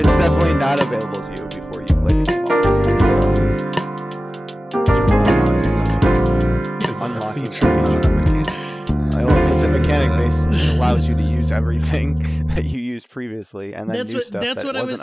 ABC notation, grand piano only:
X:1
M:4/4
L:1/16
Q:"Swing 16ths" 1/4=77
K:Eb
V:1 name="Grand piano"
z12 F [DB] [B,G] F- | F z8 [B,G] [DB] [CA]2 z3 | z16 | z16 |]
V:2 name="Grand piano"
[D,G,CD]12- [D,G,CD]2 z2 | [D,G,B,CF]12 [^D,A,^CF]4 | [D,G,CF]8 [D,G,CF]8 | [D,G,CF]16 |]